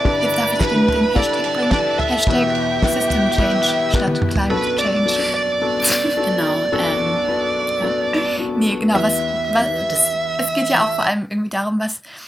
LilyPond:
<<
  \new Staff \with { instrumentName = "Violin section" } { \time 4/4 \key e \minor \tempo 4 = 108 <b' b''>2~ <b' b''>8 <a' a''>4. | <g' g''>1 | r1 | r1 |
r1 | }
  \new Staff \with { instrumentName = "Lead electric guitar" } { \time 4/4 \key e \minor d''4 b'4 d''4 d''8 e''8~ | e''2. r4 | b'8 d''4 d''2~ d''8~ | d''2. r4 |
e''1 | }
  \new Staff \with { instrumentName = "Felt piano" } { \time 4/4 \key e \minor <d' e' g' b'>4 <d' e' g' b'>4 <d' e' g' a'>4 <d' e' g' b'>4 | <b e' g' b'>4 <b e' g' b'>4 <b e' g' b'>4 <b e' g' b'>4 | <b d' fis' a'>4 <b d' fis' a'>4 <b d' fis' a'>4 <b d' fis' a'>4 | <b d' fis' a'>4 <b d' fis' b'>4 <b d' fis' a'>4 <b d' fis' b'>4 |
<b e' g' b'>1 | }
  \new Staff \with { instrumentName = "Felt piano" } { \clef bass \time 4/4 \key e \minor <g, d>1 | <e, b,>1 | <b,, fis,>1 | <b,, fis,>1 |
e,1 | }
  \new DrumStaff \with { instrumentName = "Drums" } \drummode { \time 4/4 <bd cymr>8 cymr8 <bd cymr sn>8 <cymr tomfh>8 <bd cymr>16 cymr16 cymr8 <bd cymr sn>8 <cymr tomfh>16 cymr16 | <bd cymr>8 cymr8 <bd cymr sn>8 <cymr tomfh>8 <bd cymr>16 cymr16 cymr8 <bd sn>16 tommh16 toml16 tomfh16 | r4 r4 r4 r4 | r4 r4 r4 r4 |
r4 r4 r4 r4 | }
>>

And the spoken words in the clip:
Jetzt darf ich den, den Hashtag bringen. Hashtag System Change statt Climate Change. genau, ähm, ja. Nee, genau, was, was also das, es geht ja auch vor allem irgendwie darum, was